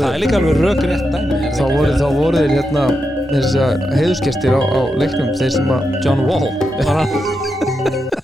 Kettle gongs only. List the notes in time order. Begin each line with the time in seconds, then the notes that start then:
Already playing: G2
0.24 C4
0.29 C2
0.78 C#4
1.84 C#4
2.36 D#4
2.89 C#4
3.43 G2
3.96 C#4
4.49 G4
5.01 C#4
5.54 G2
6.07 C#4
6.60 G4
7.13 C#4
7.67 C3